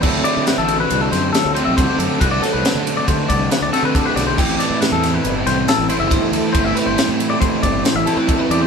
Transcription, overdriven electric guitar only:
X:1
M:5/4
L:1/8
Q:1/4=138
K:Dmix
V:1 name="Overdriven electric guitar"
[D,A,CF]6- [D,A,CF] [D,A,CF]3 | [D,A,CF]6- [D,A,CF] [D,A,CF]3 | [A,,E,A,CE]6- [A,,E,A,CE] [A,,E,A,CE]3 | [A,,E,A,CE]6- [A,,E,A,CE] [A,,E,A,CE]3 |]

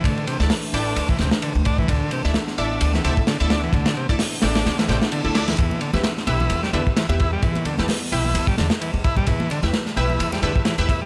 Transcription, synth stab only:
X:1
M:4/4
L:1/16
Q:"Swing 16ths" 1/4=130
K:Em
V:1 name="Synth stab"
z3 [EAda] z2 [EAdg]2 z8 | z3 [EAde] z2 [EAde]4 [EAde]2 z [EAde] z2 | z3 [EAda] z2 [EAdg]2 z2 [EAdg]2 z [EAde] [EAde] z | z3 [EGBe] z2 [EGBe]4 [EGBe]2 z [EGBe] z2 |
z3 [EGBa] z2 [EGBg]2 z8 | z3 [EGBe] z2 [EGBe]4 [EGBe]2 z [EGBe] z2 |]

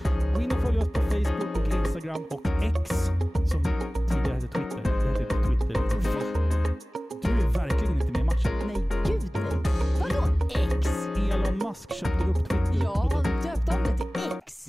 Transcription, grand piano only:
X:1
M:4/4
L:1/16
Q:1/4=100
K:Db
V:1 name="Grand piano"
[F,DEA]3 [F,DEA] z2 [F,DEA] z [F,DEA]3 [F,DEA] z4 | [G,DEB] z2 [G,DEB] z4 [G,DEB] z2 [G,DEB] z2 [G,DEB] z | [A,CEc]3 [A,CEc] z2 [A,CEc] z [A,CEc]3 [A,CEc] z4 | [A,DFB] z2 [A,DFB] z4 [A,DFB] z2 [A,DFB] z2 [A,DFB] z |
[F,DEA]3 [F,DEA] z2 [F,DEA] z [F,DEA]3 [F,DEA] z4 | [G,DEB] z2 [G,DEB] z4 [G,DEB] z2 [G,DEB] z2 [G,DEB] z |]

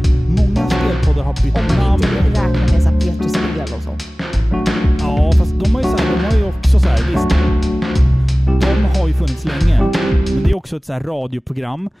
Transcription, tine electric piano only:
X:1
M:4/4
L:1/16
Q:"Swing 16ths" 1/4=91
K:Dphr
V:1 name="Tine electric piano"
[^F,=B,D^F]3 [F,B,DF] [F,B,DF] z4 z [F,B,DF]4 [F,A,Dc]2- | [^F,A,Dc]3 [F,A,D^F] [F,A,DF] z6 [F,A,DF]4- [F,A,DF]- | [^F,A,D^F]3 [F,A,DF] [F,A,DF] z6 [F,A,DF]4- [F,A,DF] | z3 [G,C=EG] [G,CEG] z6 [G,CEG]4- [G,CEG] |]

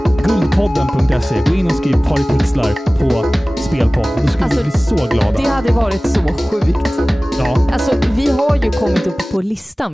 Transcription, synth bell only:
X:1
M:4/4
L:1/16
Q:"Swing 16ths" 1/4=128
K:C#m
V:1 name="Synth bell"
C z2 C z2 G z2 C c z E z G z | C z2 C z2 G z2 C G z c E C z | C z2 C z2 G z2 C G z c E C z | C z2 C z2 G z2 C G z c E C z |
C z2 C z2 G z2 C B B D C C z |]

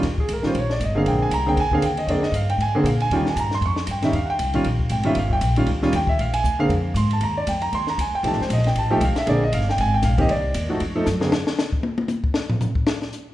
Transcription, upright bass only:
X:1
M:4/4
L:1/8
Q:"Swing" 1/4=234
K:Bbmix
V:1 name="Upright bass" clef=bass
E,,2 _D,, z B,,,2 G,,,2 | B,,,2 C,,2 D,, z E,,2 | F,, z G,,2 A,,2 B,,2 | E,,2 G,,2 F,,2 G,,2 |
E,,2 C,,2 B,,,2 A,,,2 | G,,,2 B,,,2 _D,,2 E,,2 | B,,,2 D,,2 F,,2 A,,2 | E,,2 F,,2 E,,2 D,, z |
(3C,, =A,,, F,,, B,,,2 A,,,2 C,, z | B,,,2 G,,,2 A,,,2 B,,,2 | C,,2 E,,2 F,,2 _G,,2 | z8 |
z8 |]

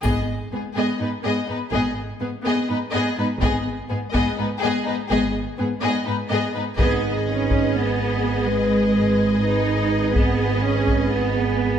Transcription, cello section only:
X:1
M:7/8
L:1/8
Q:1/4=125
K:G#m
V:1 name="Cello section" clef=bass
G,, z G,, G,, G,, G,, G,, | G,, z G,, G,, G,, G,, G,, | G,, z G,, G,, G,, G,, G,, | G,, z G,, G,, G,, G,, G,, |
B,2 C2 B,3 | G,4 D3 | B,2 C2 B,3 |]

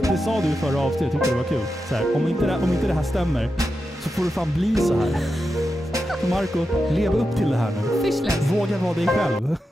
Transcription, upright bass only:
X:1
M:4/4
L:1/8
Q:"Swing" 1/4=51
K:Fm
V:1 name="Upright bass" clef=bass
F,,3 z C,,2 =D,,2 | E,,2- (3E,, F,, D,, B,,2 B,,2 |]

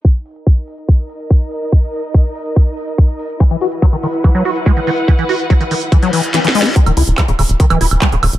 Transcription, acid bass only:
X:1
M:4/4
L:1/16
Q:1/4=143
K:none
V:1 name="Acid bass" clef=bass
z16 | z16 | E, E, _G z _G, _E, E, z =E, G, G z _A, _E, E, z | E, E, _G z _G, _E, E, z =E, G, E, z E, E, _A, E |
_E, E, _F z _F, _D, D, z E, F, F z G, D, D, z |]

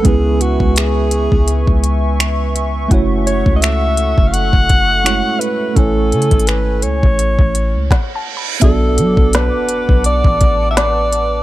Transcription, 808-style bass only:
X:1
M:4/4
L:1/16
Q:"Swing 16ths" 1/4=84
K:Bdor
V:1 name="808-style bass" clef=bass
C,,3 C,,4 C,,2 C,,6- C,, | F,,,3 C,,4 F,,,2 F,,,4 z3 | A,,,2 C, G,,,3 C,, A,,,2 A,,,2 C,, z4 | B,,,2 F, B,,,2 z2 B,,,2 A,,,6- A,,, |]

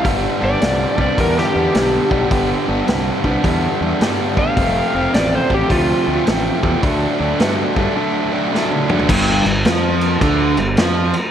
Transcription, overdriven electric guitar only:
X:1
M:4/4
L:1/8
Q:"Swing" 1/4=106
K:Gmix
V:1 name="Overdriven electric guitar" clef=bass
[G,,D,G,B,D] [G,,D,G,B,D] [G,,D,G,B,D] [G,,D,G,B,D] [G,,D,G,B,D] [G,,D,G,B,D] [G,,D,G,B,D] [G,,D,G,B,D] | [G,,D,G,B,D] [G,,D,G,B,D] [G,,D,G,B,D] [G,,D,G,B,D] [G,,D,G,B,D] [G,,D,G,B,D] [G,,D,G,B,D] [G,,D,G,B,D] | [F,,C,F,A,C] [F,,C,F,A,C] [F,,C,F,A,C] [F,,C,F,A,C] [F,,C,F,A,C] [F,,C,F,A,C] [F,,C,F,A,C] [F,,C,F,A,C] | [D,^F,A,D] [D,F,A,D] [D,F,A,D] [D,F,A,D] [D,F,A,D] [D,F,A,D] [D,F,A,D] [D,F,A,D] |
G,, G,, F,2 D, G,, F, z |]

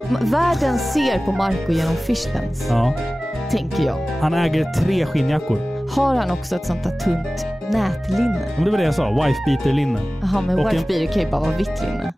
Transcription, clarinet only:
X:1
M:3/4
L:1/8
Q:"Swing" 1/4=163
K:Fm
V:1 name="Clarinet"
G E z a g b | a f e c d =d | e G c e f =e | e G B d c d |
e f (3e d c B =A | A4 z2 | z d f =d e _d | c e f =d e g |
f a b g a2 | z3 c d =d | e G c e f g |]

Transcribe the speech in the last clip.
Världen ser på Marco genom fishlens, ja. Tänker jag. Han äger tre skinnjackor. Har han också ett sånt där tunt nätlinne? Ja, men det var det jag sa. Wife-beater-linne. Jaha, men Och en- wife beater kan ju bara vara vitt linne.